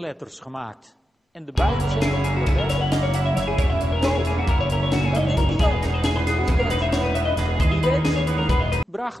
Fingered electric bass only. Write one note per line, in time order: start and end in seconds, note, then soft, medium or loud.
1.57 2.43 F#1 medium
2.48 3.32 F#1 loud
3.37 3.58 F#1 medium
3.58 4.43 E1 medium
4.48 5.33 F#1 loud
5.37 5.58 F#1 medium
5.60 6.44 E1 medium
6.48 7.33 E1 loud
7.37 7.58 E1 medium
7.60 8.45 D#2 medium
8.49 8.83 E1 loud